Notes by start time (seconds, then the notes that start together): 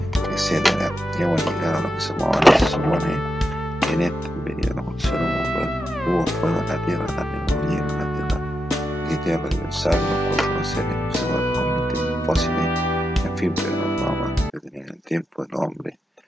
Already playing: F#1 D3 A3 D4 F#4 C5
0.15 G1 G2 G3 D4 F#4 A4 D5, kick, closed hi-hat
0.23 B4
0.56 closed hi-hat
0.91 A#4
0.97 B4, closed hi-hat
1.38 G3 D4 F#4 A4 D5, snare, closed hi-hat
1.77 closed hi-hat
2.19 C2 G4, closed hi-hat
2.59 D2 D3 A3 D4 G4 A4 B4, kick, closed hi-hat
2.68 C5
3.00 closed hi-hat
3.41 kick, snare, closed hi-hat
3.81 A3 D4 G4 C5, snare, closed hi-hat
4.22 closed hi-hat
4.63 B1, kick, closed hi-hat
5.04 C2 B2 C3 E4 G4 C5 E5, kick, closed hi-hat
5.44 closed hi-hat
5.86 C5, closed hi-hat
6.26 A1 A2 A3 E4 G4 A4 B4, snare, closed hi-hat
6.34 C#5
6.67 closed hi-hat
7.07 C#2 G4, closed hi-hat
7.48 D2 D3 A3 D4 F#4 D5, kick, closed hi-hat
7.89 closed hi-hat
8.30 kick, closed hi-hat
8.70 A3 D4 F#4 D5, snare, closed hi-hat
9.11 closed hi-hat
9.51 F#1 A4, kick, closed hi-hat
9.92 G1 G2 B3 D4 G4 D5 F#5, kick, crash, tambourine
10.32 closed hi-hat, tambourine
10.73 A1 A4, closed hi-hat
11.14 B1 B2 B3 D#4 F#4 A4 B4 D#5, snare, closed hi-hat, tambourine
11.54 C2, closed hi-hat
11.95 D#2 B4, closed hi-hat, tambourine
12.35 E2 E3 B3 D4 E4 G4 D5, kick, closed hi-hat, tambourine
12.76 closed hi-hat, tambourine
13.16 F#2, kick, snare, closed hi-hat
13.56 G2 G3 B3 D4 E4 G4 B4, snare, closed hi-hat, tambourine
13.97 C2, closed hi-hat
14.37 D2 A4, kick, closed hi-hat, tambourine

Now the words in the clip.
etc. Y hemos llegado a lo que somos ahora. Se supone que en este periodo de evolución hubo, fuego en la Tierra, también hubo hielo en la Tierra. Existieron los dinosaurios, los cuerpos, los seres se fueron convirtiendo en fósiles, en fin, pero nos vamos a detener en el tiempo del hombre,